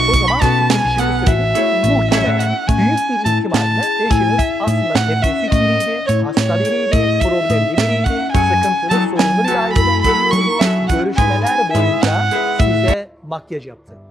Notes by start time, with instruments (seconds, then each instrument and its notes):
Already playing: picked electric bass B1, hollow-body jazz guitar B3 F#4 A4 D#5, marimba D#4, violin C#6
0.13 kick, closed hi-hat
0.28 violin B5
0.40 picked electric bass B2, hollow-body jazz guitar B3 F#4 A4 B4, marimba C#4, violin A5, kick, snare, closed hi-hat
0.70 violin G#5, snare, closed hi-hat
0.85 picked electric bass B1
0.98 hollow-body jazz guitar B3 F#4 A4 B4, violin F#5, closed hi-hat
1.26 picked electric bass A1, marimba F#4, violin E5, kick, closed hi-hat
1.54 hollow-body jazz guitar A3 E4 G#4 C#5, marimba E4, closed hi-hat
1.83 picked electric bass A1, marimba C#4, closed hi-hat
2.11 hollow-body jazz guitar A3 E4 G#4 C#5 G#5, marimba C#4, violin E5, snare, closed hi-hat
2.26 picked electric bass A2, hollow-body jazz guitar F#5
2.39 hollow-body jazz guitar E5, violin F#5, closed hi-hat
2.67 picked electric bass A2, marimba C#4, violin G#5, kick, closed hi-hat
2.97 closed hi-hat
3.25 picked electric bass A2, marimba E4, violin A5, closed hi-hat
3.53 picked electric bass A2, violin A5, snare, closed hi-hat
3.82 marimba G#4, closed hi-hat
4.10 picked electric bass A2, marimba E4, violin G#5, kick, closed hi-hat
4.38 violin E5, kick, closed hi-hat
4.66 picked electric bass A2, marimba D#4, violin E5, closed hi-hat
4.95 picked electric bass A2, violin F#5, snare, closed hi-hat
5.22 marimba C#4, violin E5, kick, closed hi-hat
5.51 picked electric bass A2, marimba C#4, violin D#5, kick, closed hi-hat
5.80 closed hi-hat
6.07 picked electric bass A2, marimba E4, violin C#5, closed hi-hat
6.36 picked electric bass A2, violin C#5, snare, closed hi-hat
6.65 marimba G#4, closed hi-hat
6.91 picked electric bass A2, marimba E4, violin D#5, kick, closed hi-hat
7.20 violin E5, kick, closed hi-hat
7.50 picked electric bass A2, marimba D#4, closed hi-hat
7.76 picked electric bass A2, violin E5, snare, closed hi-hat
8.04 marimba C#4, violin F#5, kick, closed hi-hat
8.32 picked electric bass F#2, hollow-body jazz guitar F#3 F#4 G#4 A4, marimba C#4, violin G#5, kick, closed hi-hat
8.63 closed hi-hat
8.90 hollow-body jazz guitar F#3 F#4 G#4 A4, picked electric bass F#3, marimba E4, violin A5, closed hi-hat
9.17 picked electric bass F#3, violin G#5, snare, closed hi-hat
9.45 hollow-body jazz guitar F#3 F#4 G#4, marimba F#4, violin A5, closed hi-hat
9.49 hollow-body jazz guitar B4
9.74 picked electric bass F#2, marimba E4, violin B5, kick, closed hi-hat
10.02 hollow-body jazz guitar F#3 F#4 G#4 A4, violin B5, kick, closed hi-hat
10.31 picked electric bass F#3, marimba D#4, violin C#6, closed hi-hat
10.59 hollow-body jazz guitar F#3 F#4 G#4 A4, picked electric bass F#3, violin E5, snare, closed hi-hat
10.88 marimba C#4, violin F#5, kick, closed hi-hat
11.16 picked electric bass G#2, hollow-body jazz guitar G#3 E4 G#4 B4, marimba D#4, violin G#5, kick, closed hi-hat
11.45 violin G#5, closed hi-hat
11.73 picked electric bass G#2, hollow-body jazz guitar G#3 G#4 B4 E5, marimba E4, violin E5, closed hi-hat
12.02 picked electric bass G#2, violin F#5, snare, closed hi-hat
12.31 hollow-body jazz guitar G#3 G#4 B4 E5, marimba G#4, closed hi-hat
12.59 picked electric bass A2, marimba E4, violin E5, kick, closed hi-hat
12.87 hollow-body jazz guitar A3 A4 C#5 E5, kick, closed hi-hat